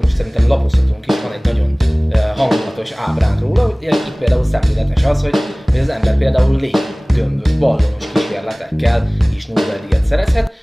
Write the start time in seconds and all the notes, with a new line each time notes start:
0.03 F1, kick, open hi-hat
0.39 C#2, kick, closed hi-hat
0.74 C2, kick, closed hi-hat
1.09 snare, closed hi-hat
1.44 C#2, kick, closed hi-hat
1.80 D#2, kick, closed hi-hat
2.15 kick, closed hi-hat
2.36 snare
2.51 snare, closed hi-hat
2.86 open hi-hat
3.07 D#2
3.21 G#1, kick, closed hi-hat
3.56 kick, closed hi-hat
3.92 snare, closed hi-hat
4.27 G#1, kick, closed hi-hat
4.63 F#1, kick, closed hi-hat
4.97 F#1, kick, closed hi-hat
5.33 snare, closed hi-hat
5.68 F1, kick, open hi-hat
6.03 C#2, kick, closed hi-hat
6.38 C2, kick, closed hi-hat
6.74 snare, closed hi-hat
7.09 C#2, kick, closed hi-hat
7.45 D#2, kick, closed hi-hat
7.79 kick, closed hi-hat
8.01 snare
8.16 snare, closed hi-hat
8.50 closed hi-hat
8.72 D#2
8.86 G#1, kick, closed hi-hat
9.21 kick, closed hi-hat
9.56 snare, closed hi-hat
9.92 G#1, kick, closed hi-hat
10.27 F#1, kick, closed hi-hat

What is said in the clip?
most szerintem lapozhatunk is, van egy nagyon hangulatos ábránk róla. Itt például szemléletes az, hogy, hogy az ember például léggömbös, ballonos kísérletekkel is Nobel-díjat szerezhet.